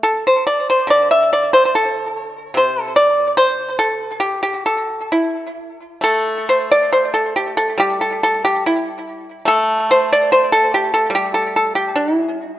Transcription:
0.03 0.24 A4 medium
0.27 0.46 C5 medium
0.47 0.67 D5 medium
0.70 0.89 C5 medium
0.87 2.55 D3 soft
0.87 1.10 D5 medium
1.11 1.30 E5 medium
1.33 1.52 D5 medium
1.53 1.64 C5 medium
1.65 1.73 C5 medium
1.75 2.33 A4 medium
2.54 5.10 C3 soft
2.54 2.82 C5 medium
2.82 2.94 A4 medium
2.96 3.34 D5 medium
3.37 3.76 C5 medium
3.79 4.19 A4 medium
4.20 4.41 G4 medium
4.43 4.64 G4 medium
4.66 5.08 A4 medium
5.12 5.77 E4 soft
6.01 8.62 A3 soft
6.01 6.45 A4 medium
6.49 6.69 C5 medium
6.71 6.91 D5 medium
6.93 7.13 C5 medium
7.14 7.34 A4 medium
7.36 7.56 G4 medium
7.57 7.77 A4 medium
7.78 10.30 G3 medium
7.78 7.99 G4 medium
8.01 8.20 A4 medium
8.23 8.42 A4 medium
8.45 8.63 G4 medium
8.66 9.23 E4 medium
9.45 11.96 A3 medium
9.45 9.86 A4 medium
9.91 10.09 C5 medium
10.12 10.30 D5 medium
10.32 10.50 C5 medium
10.52 10.71 A4 medium
10.74 10.92 G4 medium
10.94 11.12 A4 medium
11.10 12.58 G3 medium
11.15 11.33 G4 medium
11.34 11.53 A4 medium
11.56 11.75 A4 medium
11.75 11.95 G4 medium
11.96 12.15 D4 medium
12.15 12.58 E4 medium

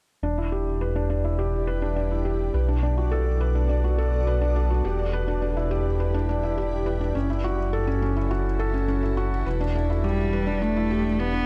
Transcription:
0.23 2.51 E1 medium
0.23 0.37 D4 medium
0.23 2.52 E4 medium
0.23 2.52 G4 medium
0.23 7.11 D5 medium
0.38 0.51 E4 medium
0.52 0.66 G4 medium
0.81 0.95 B4 medium
0.96 1.08 D4 medium
1.10 1.23 D4 medium
1.24 1.38 E4 medium
1.39 1.52 G4 medium
1.67 1.81 B4 medium
1.82 1.95 D4 medium
1.96 2.10 D4 medium
2.11 2.24 E4 medium
2.25 2.39 G4 medium
2.54 4.82 B1 medium
2.54 4.82 B3 medium
2.54 4.82 F#4 medium
2.54 4.82 A4 medium
2.54 2.68 B4 medium
2.68 2.81 D4 medium
2.83 2.96 D4 medium
2.98 3.11 F#4 medium
3.11 3.25 A4 medium
3.41 3.54 B4 medium
3.55 3.68 D4 medium
3.69 3.83 D4 medium
3.84 3.98 F#4 medium
3.98 4.12 A4 medium
4.27 4.41 B4 medium
4.41 4.54 D4 medium
4.56 4.70 D4 medium
4.70 4.84 F#4 medium
4.85 7.13 E1 medium
4.85 7.13 E4 medium
4.85 4.98 G4 medium
4.85 7.13 G4 medium
5.13 5.27 B4 medium
5.28 5.40 D4 medium
5.42 5.56 D4 medium
5.56 5.70 E4 medium
5.71 5.85 G4 medium
6.00 6.14 B4 medium
6.14 6.27 D4 medium
6.29 6.43 D4 medium
6.43 6.57 E4 medium
6.58 6.71 G4 medium
6.86 7.00 B4 medium
7.01 7.14 D4 medium
7.15 9.43 F#1 medium
7.15 7.29 C#4 medium
7.15 11.45 E4 medium
7.15 9.44 F#4 medium
7.15 9.44 A4 medium
7.30 7.43 E4 medium
7.44 7.58 F#4 medium
7.73 7.87 A4 medium
7.87 8.01 C#4 medium
8.02 8.16 C#4 medium
8.16 8.30 E4 medium
8.31 8.44 F#4 medium
8.59 8.73 A4 medium
8.74 8.87 C#4 medium
8.88 9.02 C#4 medium
9.03 9.16 E4 medium
9.17 9.31 F#4 medium
9.46 11.45 E1 medium
9.46 11.45 D4 medium
9.46 11.45 G4 medium
9.46 9.60 B4 medium
9.61 9.74 D4 medium
9.75 9.89 D4 medium
9.90 10.03 E4 medium
10.04 10.63 G3 medium
10.04 10.18 G4 medium
10.33 10.46 B4 medium
10.47 10.60 D4 medium
10.62 11.20 A3 medium
10.62 10.75 D4 medium
10.76 10.90 E4 medium
10.91 11.04 G4 medium
11.19 11.45 B3 medium
11.19 11.33 B4 medium
11.34 11.45 D4 medium

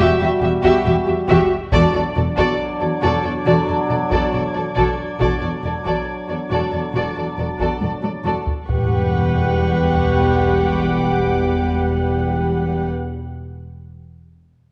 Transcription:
0.00 1.55 G3 medium
0.00 0.19 F#4 medium
0.00 1.55 F#4 medium
0.00 0.18 G4 medium
0.00 0.20 E5 medium
0.19 0.29 E2 medium
0.19 0.29 F#4 medium
0.19 0.27 G4 medium
0.19 0.30 E5 medium
0.40 0.50 E1 medium
0.40 0.50 E2 medium
0.40 0.50 F#4 medium
0.40 0.48 G4 medium
0.40 0.52 E5 medium
0.63 0.72 E2 medium
0.63 0.84 F#4 medium
0.63 0.84 G4 medium
0.63 0.85 E5 medium
0.63 taiko medium
0.85 0.94 E1 medium
0.85 0.94 E2 medium
0.85 0.94 F#4 medium
0.85 0.93 G4 medium
0.85 0.94 E5 medium
1.07 1.16 E2 medium
1.07 1.15 F#4 medium
1.07 1.15 G4 medium
1.07 1.17 E5 medium
1.28 1.38 E1 medium
1.28 1.37 E2 medium
1.28 1.49 F#4 medium
1.28 1.49 G4 medium
1.28 1.50 E5 medium
1.28 taiko medium
1.72 1.82 E1 medium
1.72 1.81 E2 medium
1.72 5.17 F#3 medium
1.72 5.17 D4 medium
1.72 1.93 F#4 medium
1.72 1.93 A4 medium
1.72 1.93 D5 medium
1.72 8.21 D6 soft
1.72 taiko medium
1.94 2.03 E2 medium
1.94 2.02 F#4 soft
1.94 2.02 A4 soft
1.94 2.04 D5 soft
2.15 2.25 E1 medium
2.15 2.24 E2 medium
2.15 2.23 F#4 soft
2.15 2.25 A4 soft
2.15 2.24 D5 soft
2.37 2.46 E2 medium
2.37 2.58 F#4 medium
2.37 2.58 A4 medium
2.37 2.58 D5 medium
2.37 taiko medium
2.59 6.81 G#6 soft
2.80 2.89 E2 soft
2.80 2.88 F#4 soft
2.80 2.89 A4 soft
2.80 2.89 D5 soft
3.01 3.12 E1 medium
3.01 3.11 E2 medium
3.01 3.22 F#4 medium
3.01 3.23 A4 medium
3.01 3.23 D5 medium
3.23 3.33 E2 soft
3.23 3.31 F#4 soft
3.23 3.32 A4 soft
3.23 3.33 D5 soft
3.45 3.54 E1 medium
3.45 3.55 E2 medium
3.45 3.65 F#4 medium
3.45 3.67 A4 medium
3.45 3.67 D5 medium
3.67 3.77 E2 soft
3.67 3.75 F#4 soft
3.67 3.77 A4 soft
3.67 3.76 D5 soft
3.87 3.98 E1 soft
3.87 3.98 E2 soft
3.87 3.95 F#4 soft
3.87 3.98 A4 soft
3.87 3.97 D5 soft
4.09 4.20 E2 medium
4.09 4.30 F#4 medium
4.09 4.32 A4 medium
4.09 4.32 D5 medium
4.09 taiko medium
4.31 4.42 E1 soft
4.31 4.42 E2 soft
4.31 4.39 F#4 soft
4.31 4.42 A4 soft
4.31 4.41 D5 soft
4.53 4.63 E2 soft
4.53 4.61 F#4 soft
4.53 4.65 A4 soft
4.53 4.62 D5 soft
4.75 4.85 E1 soft
4.75 4.85 E2 medium
4.75 4.97 F#4 medium
4.75 4.97 A4 medium
4.75 4.96 D5 soft
4.75 taiko medium
5.19 5.28 E1 soft
5.19 5.28 E2 soft
5.19 8.32 F#3 soft
5.19 8.32 D4 soft
5.19 5.39 F#4 medium
5.19 5.40 A4 soft
5.19 5.40 D5 medium
5.19 taiko medium
5.41 5.50 E2 soft
5.41 5.49 F#4 soft
5.41 5.50 A4 soft
5.41 5.49 D5 soft
5.61 5.72 E1 soft
5.61 5.72 E2 soft
5.61 5.69 F#4 soft
5.61 5.73 D5 soft
5.66 5.74 A4 soft
5.84 5.94 E2 soft
5.84 6.05 F#4 soft
5.84 6.07 A4 soft
5.84 6.07 D5 soft
5.84 taiko medium
6.27 6.36 E2 soft
6.27 6.35 F#4 soft
6.27 6.38 D5 soft
6.31 6.39 A4 soft
6.49 6.59 E1 soft
6.49 6.58 E2 soft
6.49 6.70 F#4 soft
6.49 6.71 D5 soft
6.53 6.72 A4 soft
6.72 6.80 E2 soft
6.72 6.80 F#4 soft
6.72 6.83 A4 soft
6.72 6.80 D5 soft
6.81 8.21 A6 soft
6.94 7.02 E1 soft
6.94 7.02 E2 soft
6.94 7.14 F#4 soft
6.94 7.16 A4 soft
6.94 7.15 D5 soft
7.15 7.24 E2 soft
7.15 7.23 F#4 soft
7.15 7.25 A4 soft
7.15 7.25 D5 soft
7.37 7.46 E1 soft
7.37 7.45 E2 soft
7.37 7.45 F#4 soft
7.37 7.47 A4 soft
7.37 7.47 D5 soft
7.58 7.68 E2 soft
7.58 7.79 F#4 soft
7.58 7.80 A4 soft
7.58 7.80 D5 soft
7.58 taiko medium
7.80 7.90 E1 soft
7.80 7.89 E2 soft
7.80 7.88 F#4 soft
7.80 7.91 A4 soft
7.80 7.91 D5 soft
7.80 taiko high medium
8.01 8.11 E2 soft
8.01 8.09 F#4 soft
8.01 8.11 A4 soft
8.01 8.12 D5 soft
8.01 taiko high medium
8.24 8.33 E1 soft
8.24 8.33 E2 soft
8.24 8.45 F#4 soft
8.24 8.46 A4 soft
8.24 8.46 D5 soft
8.24 taiko high medium
8.47 taiko low medium
8.67 12.86 E1 medium
8.67 12.87 E2 medium
8.67 12.87 G3 soft
8.67 12.87 G4 medium
8.67 12.88 G4 soft
8.67 12.87 B4 medium
8.67 12.86 F#5 medium
8.67 11.69 B5 soft
8.67 10.81 C#6 soft
8.67 taiko low medium
8.67 sub drop medium
10.42 11.69 D6 soft

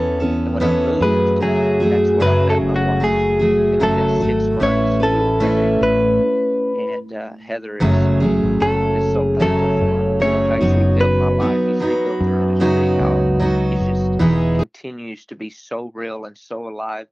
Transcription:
0.00 0.97 E2 medium
0.00 0.21 E3 medium
0.00 0.21 B3 medium
0.00 0.21 C#4 medium
0.00 0.19 A4 medium
0.00 0.57 C#5 medium
0.20 0.60 B3 soft
0.20 0.61 C#4 soft
0.20 0.60 A4 medium
0.60 1.01 E3 medium
0.60 1.01 B3 medium
0.60 1.02 C#4 medium
0.60 1.00 A4 medium
1.01 2.57 F#2 medium
1.01 1.40 F#3 soft
1.01 1.41 A3 soft
1.01 1.41 F#4 soft
1.01 1.41 G#4 soft
1.01 1.42 B4 medium
1.41 1.81 F#2 medium
1.41 1.81 C#3 medium
1.41 1.81 F#3 medium
1.41 1.81 A3 medium
1.41 1.80 F#4 medium
1.41 2.22 G#4 medium
1.41 1.79 G#4 medium
1.80 2.20 F#3 soft
1.80 2.20 A3 soft
1.80 2.21 F#4 soft
1.80 2.21 G#4 medium
2.20 3.01 F#2 medium
2.20 3.01 C#3 medium
2.20 2.99 F#3 medium
2.20 3.01 A3 medium
2.20 3.01 F#4 medium
2.20 3.02 G#4 medium
2.20 2.49 B4 medium
2.50 2.57 A4 medium
2.61 3.77 F#1 medium
2.76 3.03 F#4 medium
3.00 3.41 F#3 medium
3.00 3.41 A3 medium
3.00 3.39 F#4 medium
3.00 3.38 G#4 medium
3.00 3.83 G#4 medium
3.39 3.80 F#3 soft
3.39 3.80 A3 soft
3.39 3.81 F#4 soft
3.39 3.80 G#4 soft
3.80 4.18 F#1 medium
3.80 4.21 F#2 medium
3.80 4.21 C#3 medium
3.80 4.21 F#3 medium
3.80 4.21 A3 medium
3.80 4.20 F#4 medium
3.80 4.58 A4 medium
4.21 4.58 G#1 medium
4.21 4.59 F#3 soft
4.21 4.59 A3 soft
4.21 4.61 F#4 soft
4.60 5.77 A1 medium
4.60 5.01 A3 medium
4.60 5.01 C#4 medium
4.60 5.00 E4 medium
4.60 4.98 B4 medium
4.60 5.03 C#5 medium
5.00 5.39 C#4 soft
5.00 5.40 E4 soft
5.00 5.83 A4 medium
5.00 5.41 B4 soft
5.40 6.21 A3 medium
5.40 6.72 C#4 medium
5.40 6.21 E4 medium
5.40 6.22 B4 medium
5.81 6.18 A1 medium
5.81 6.98 B4 medium
7.80 8.39 F#1 medium
7.80 8.21 F#2 medium
7.80 8.21 C#3 medium
7.80 8.21 F#3 medium
7.80 8.21 A3 medium
7.80 8.20 C#4 medium
7.80 8.19 G#4 loud
8.20 8.59 F#3 soft
8.20 8.60 A3 soft
8.20 8.61 C#4 soft
8.20 8.61 G#4 medium
8.43 8.60 G#1 medium
8.60 9.77 F#1 medium
8.60 9.40 F#3 medium
8.60 9.40 A3 medium
8.60 9.41 C#4 medium
8.60 9.18 A4 medium
9.18 9.41 G#4 medium
9.40 10.20 F#2 medium
9.40 10.21 C#3 medium
9.40 10.19 F#3 medium
9.40 10.20 A3 medium
9.40 10.22 C#4 medium
9.40 10.21 A4 medium
9.81 10.57 F#1 medium
10.20 10.60 F#3 medium
10.20 10.61 A3 medium
10.20 10.61 C#4 medium
10.20 10.60 G#4 medium
10.20 11.00 C#5 medium
10.60 11.37 F#1 medium
10.60 11.42 F#2 soft
10.60 11.42 C#3 medium
10.60 11.42 F#3 medium
10.60 11.42 B3 medium
10.60 11.41 D#4 medium
10.60 11.39 F#4 medium
11.01 13.76 B4 medium
11.40 11.79 F#3 soft
11.40 11.80 B3 soft
11.40 11.81 D#4 soft
11.40 11.80 F#4 soft
11.80 12.60 F#3 medium
11.80 12.61 B3 medium
11.80 12.61 D#4 medium
11.80 12.61 F#4 medium
12.20 12.97 F#2 medium
12.60 13.40 F#2 medium
12.60 13.41 C#3 medium
12.60 13.38 F#3 medium
12.60 13.40 B3 medium
12.60 13.41 D#4 medium
12.60 13.41 F#4 medium
13.00 13.76 C#2 medium
13.40 14.19 F#3 medium
13.40 14.20 B3 medium
13.40 14.21 D#4 medium
13.40 14.21 F#4 medium
13.80 14.17 F#1 medium
14.19 14.64 E1 medium
14.19 14.60 E3 medium
14.19 14.60 B3 medium
14.19 14.59 D#4 medium
14.19 14.58 G#4 medium
14.59 14.64 D#4 medium
14.59 14.64 G#4 medium

